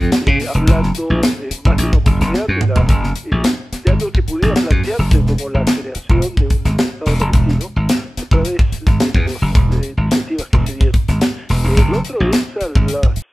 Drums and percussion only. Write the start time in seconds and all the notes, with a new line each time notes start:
0.12 snare, closed hi-hat
0.27 kick
0.40 snare, open hi-hat
0.54 closed hi-hat
0.67 kick, closed hi-hat
0.83 snare
0.95 closed hi-hat
1.23 snare, closed hi-hat
1.51 closed hi-hat
1.65 kick
1.78 closed hi-hat
1.93 kick
2.06 kick, closed hi-hat
2.21 snare, closed hi-hat
2.34 snare
2.61 mid tom
2.76 floor tom
2.89 kick, closed hi-hat
3.04 snare
3.16 closed hi-hat
3.44 snare, closed hi-hat
3.73 snare, closed hi-hat
3.87 kick
4.00 closed hi-hat
4.15 kick
4.28 closed hi-hat
4.43 kick, snare, closed hi-hat
4.56 snare, closed hi-hat
4.71 kick
4.83 snare, open hi-hat
5.11 kick, closed hi-hat
5.27 snare
5.38 closed hi-hat
5.67 snare, closed hi-hat
5.95 closed hi-hat
6.10 kick
6.22 closed hi-hat
6.37 kick
6.50 kick, closed hi-hat
6.65 snare, closed hi-hat
6.79 snare, closed hi-hat
7.06 snare, open hi-hat
7.20 closed hi-hat
7.33 kick, closed hi-hat
7.49 snare
7.61 closed hi-hat
7.89 snare, closed hi-hat
8.17 snare, closed hi-hat
8.31 kick
8.45 closed hi-hat
8.59 kick
8.72 closed hi-hat
8.87 kick, snare, closed hi-hat
9.00 snare, closed hi-hat
9.14 kick
9.27 snare, open hi-hat
9.55 kick, closed hi-hat
9.71 snare
9.83 closed hi-hat
10.11 snare, closed hi-hat
10.38 closed hi-hat
10.53 kick
10.66 closed hi-hat
10.81 kick
10.94 kick, closed hi-hat
11.08 snare, closed hi-hat
11.21 snare, closed hi-hat
11.49 snare, open hi-hat
11.77 kick, closed hi-hat
11.93 snare
12.05 closed hi-hat
12.33 snare, closed hi-hat
12.61 closed hi-hat
12.75 kick
12.88 closed hi-hat
13.03 kick
13.16 closed hi-hat